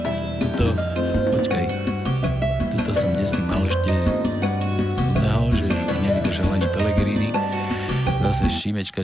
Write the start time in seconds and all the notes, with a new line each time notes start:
Already playing: E2
0.04 B2 D3 G3 B3 E4 E5, high bongo, high conga
0.23 high bongo, high conga
0.41 D3 G3 B3 E4 G4, high bongo, high conga, claves
0.54 high bongo
0.59 F2 D3 G3 B3 E4, high conga
0.65 low bongo
0.77 D#5 F5, muted nylon-string guitar stroke, high conga
0.96 D#3 A3 C4 F4 C5, high conga, claves
1.14 G2 D#3 A3 C4 F4, low bongo, high conga
1.26 low bongo
1.32 D5, high conga
1.39 low bongo
1.50 G3 B3 F#4 F#5, cowbell, high conga, claves
1.69 F#4, high conga
1.87 G3 B3 F#4, cowbell, high conga
2.05 C2 B3 F#4 G4, cowbell, high conga
2.23 E5, muted nylon-string guitar stroke, cowbell, high conga, low conga, claves
2.42 E5, high conga
2.59 E2 E3 G3 B3 E4, cowbell, high conga
2.78 D4 C5, cowbell, high conga, claves
2.96 B2 D3 G3 B3 E4 D5, cowbell
3.14 B4, high conga
3.32 D3 G3 B3 D4 E4 B4, cowbell, high conga, claves
3.51 F2 D3 G3 B3 E4, cowbell, high conga
3.69 C5, muted nylon-string guitar stroke, cowbell, high conga
3.88 D#4, high conga, claves
4.06 G2 D#3 A3 C4 F4, cowbell, high conga
4.24 D5, high conga
4.42 G3 B3 F#4 F#5, cowbell, high conga, claves
4.61 F#4, high conga
4.78 G3 B3 F#4, cowbell, high conga
4.97 C2 B3 F#4 G4, cowbell, high conga
5.15 E5, muted nylon-string guitar stroke, cowbell, high conga, low conga, claves
5.33 E5, high conga
5.51 E2 E3 G3 B3 E4, cowbell, high conga
5.70 D4 C5, cowbell, high conga, claves
5.88 B2 D3 G3 B3 E4 D5, cowbell, high conga
6.07 E5, high conga
6.24 D3 G3 B3 D4 E4, cowbell, high conga, claves
6.43 F2 D3 G3 B3 E4, cowbell, high conga
6.61 C5, muted nylon-string guitar stroke, cowbell, high conga
6.79 D#4, high conga, claves
6.97 G2 D#3 A3 C4 F4, cowbell, high conga
7.15 D5, high conga
7.34 G3 B3 F#4 A5, cowbell, high conga, claves
7.52 F#4, high conga
7.70 G3 B3 F#4, cowbell, high conga
7.88 C2 B3 F#4 G4, cowbell, high conga
8.06 G5, muted nylon-string guitar stroke, cowbell, high conga, low conga, claves
8.24 G5, high conga
8.43 E2 E3 G3 B3 E4, cowbell, high conga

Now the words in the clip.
tuto, počkaj, tuto som kde mal ešte oného, že už nevydržal ani Pelegrini. Zase Šimečka,